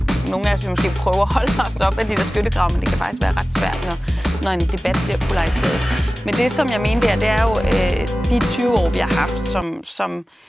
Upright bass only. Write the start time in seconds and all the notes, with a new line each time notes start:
0.01 F#1
0.09 B1
0.44 B1
1.31 E2
1.48 A1
2.09 F#1
2.44 E1
2.79 B1
2.87 E1
3.21 E1
4.08 A1
4.25 D2
4.87 B1
5.21 E1
5.56 B1
5.73 B1
5.99 A1
6.86 D2
7.03 G1
7.64 E1
7.99 A1
8.33 E1
8.41 A1
8.76 A1